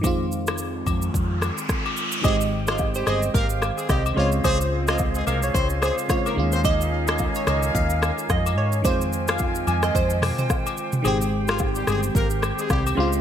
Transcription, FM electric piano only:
X:1
M:4/4
L:1/8
Q:"Swing 16ths" 1/4=109
K:Ab
V:1 name="FM electric piano"
[E,A,CF]8 | [E,A,CG]6- [E,A,CG] [D,A,CF]- | [D,A,CF]6 [D,A,CF] [E,A,DF]- | [E,A,DF]6- [E,A,DF] z |
[E,A,CF]8 | [E,A,CG]6- [E,A,CG] [D,A,CF] |]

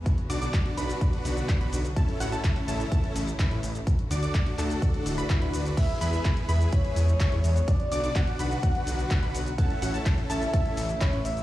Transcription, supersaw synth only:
X:1
M:4/4
L:1/16
Q:1/4=126
K:A
V:1 name="Supersaw synth"
z2 [DFd] [DFd] [DFd]2 [DFB]6- [DFB] [DFB]2 z | [CEA]2 [CEF] [CEA] [CEA]2 [CEA]2 [CEA]2 z2 [CEB]2 z2 | z2 [DFd] [DFd] [DFd]2 [DFA]4- [DFA] [DFB]2 [DFB]3 | [EGB]2 [EGB] [EGB] [EGB]2 [EGB]2 [EGB]2 z2 [EGc]2 z2 |
z2 [DFd] [DFd] [DFd]2 [DFB]6- [DFB] [DFB]2 z | [CEA]2 [CEF] [CEA] [CEA]2 [CEA]2 [CEA]2 z2 [CEB]2 z2 |]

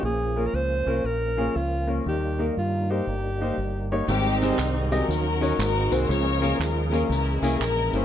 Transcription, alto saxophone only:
X:1
M:4/4
L:1/16
Q:"Swing" 1/4=119
K:Ab
V:1 name="Alto saxophone"
A3 B c4 B4 F4 | G3 z F2 G8 z2 | z16 | z16 |]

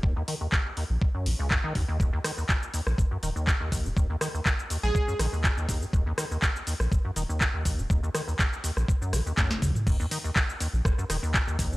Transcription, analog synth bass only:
X:1
M:4/4
L:1/16
Q:"Swing 16ths" 1/4=122
K:Ebm
V:1 name="Analog synth bass" clef=bass
E,,, z6 B,,, z2 B,,, z3 E,, z | E,,, z6 B,,, G,,, z E,,, z3 B,,, E,,, | E,,, z6 B,,, z2 B,,, z3 E,, z | E,,, z6 B,,, G,,, z E,,, z3 B,,, E,,, |
E,,, z6 B,,, z2 B,,, z3 E,, z | E,,, z6 B,,, G,,, z E,,, z3 B,,, E,,, |]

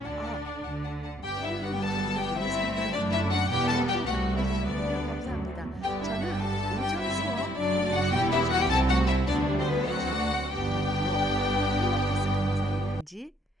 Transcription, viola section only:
X:1
M:6/8
L:1/8
Q:3/8=103
K:D
V:1 name="Viola section"
D4- D z | [K:G] [G,B,]6 | [A,C]3 [A,D]3 | [G,B,]3 [G,A,]3 |
[G,B,]3 [F,A,]2 z | [D,B,] [G,D] [D,B,] [G,D] [D,B,] [G,D] | [G,C] [A,E] [G,C] [F,D] [A,F] [F,D] | [G,E] [B,G] [G,E] [CE] [A,C] [CE] |
[D,B,] [G,D] [D,B,] [F,C] [A,D] [F,C] | [B,D]6- | [B,D]6 |]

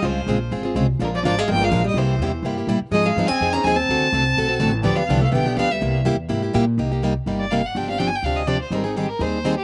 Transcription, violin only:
X:1
M:4/4
L:1/8
Q:"Swing" 1/4=249
K:Cphr
V:1 name="Violin"
c4 z4 | B =d d f g f2 e | c4 z4 | e f2 a2 b a =a- |
=a6- a z | =d f2 f g2 f =e- | =e z6 z | [K:Cm] z4 z d f ^f |
g f (3g a g f e d c | B E G B c3 G |]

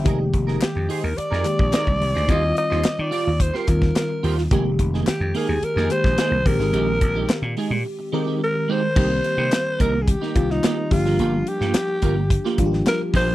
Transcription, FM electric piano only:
X:1
M:4/4
L:1/16
Q:1/4=108
K:Cm
V:1 name="FM electric piano"
g z12 z3 | z16 | z16 | z16 |
z16 | z16 |]
V:2 name="FM electric piano"
[E,A,B,G]8 z2 [E,A,B,G]6 | [E,G,C=EF]8 z2 [_E,G,CF]6 | [E,A,B,G]8 z2 [E,A,B,G]4 [E,A,CG]2- | [E,A,CG]6 z4 [E,A,CB]6 |
[E,G,B,CG]8 z2 [E,G,B,CF]4 [F,G,B,DG]2- | [F,G,B,DG]6 z4 [F,G,B,DFG]6 |]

